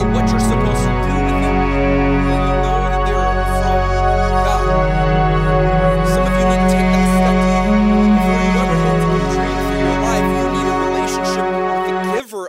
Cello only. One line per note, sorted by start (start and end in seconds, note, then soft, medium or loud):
0.02 0.54 A2 medium
0.52 1.06 B2 medium
1.04 3.09 C#3 medium
4.62 5.66 D#3 medium
5.65 6.15 E3 medium
6.15 7.67 F#3 loud
7.65 8.17 G#3 medium
8.16 8.70 F#3 loud
8.69 9.18 E3 medium
9.17 11.22 C#3 medium